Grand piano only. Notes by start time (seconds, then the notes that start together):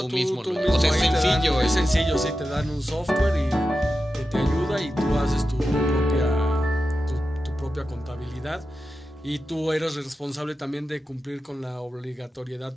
0.56 D5
0.67 A3 C#4 E4 F#4
1.01 F#5
1.33 F#5
1.62 A3 C4 D#4 F#4
1.88 D#5
1.97 E5
2.13 G3 B3 D4 F#4
3.08 F#3 A3 C#4 F#4 D5
3.52 F#3 A3 C#4 E4 F#5
3.70 D5
4.34 C#3 F#3 A3 E4
4.97 C#3 F#3 A3 E4
5.67 D2
5.71 D3 C#4 A4
5.79 F#4
6.05 A4
6.13 C#5
6.21 E5
6.30 A5
6.40 C#6
6.51 E6
6.63 A6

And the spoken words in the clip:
tú, tú, mismo. tú mismo o sea, es dan- sencillo. es sencillo, sí, te dan un software y que te ayuda y tú haces tu propia, tu, tu propia contabilidad. Y tú eres responsable también de cumplir con la obligatoriedad,